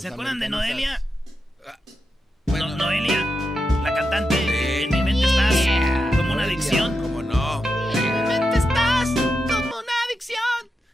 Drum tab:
HH |x---x---x---x---|----p-------p---|----p-------p---|----p-------p---|
SD |----------------|o-o-o-o-o-ooo-o-|o-o-o-o-o-ooo-o-|o-o-o-o-o-ooo-oo|
BD |----------------|o-------o-------|o-------o-------|o-------o-------|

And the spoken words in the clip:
¿Se acuerdan de Noelia? Ah, bueno, Noelia, la cantante. Sí. En mi mente estás como una adicción. ¿Cómo no? En mi mente estás como una adicción.